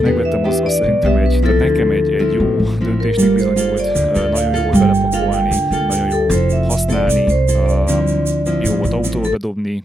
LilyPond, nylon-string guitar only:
\new Staff \with { instrumentName = "Nylon-string guitar" } { \time 4/4 \key d \minor \tempo 4 = 154 << { <b d' g'>8 r8 <b d' g'>4 r8 <b d' g'>4 <f c' e'>8~ | <f c' e'>4. <f c' e'>4. <f c' e'>8 r8 | <bes f' a'>4 <bes f' a'>4. <bes f' a'>4 <bes f' a'>8 | <bes f' a'>4 <bes f' a'>4. <bes f' a'>4. |
<c' e' a'>4 r8 <c' e' a'>4. <c' e' a'>4 | <f c' e'>4. <f c' e'>4. <f c' e'>8 r8 | } \\ { e2 b,2 | d2 a,2 | g2 d2 | g2 d2 |
f2 c2 | d2 a,2 | } >> }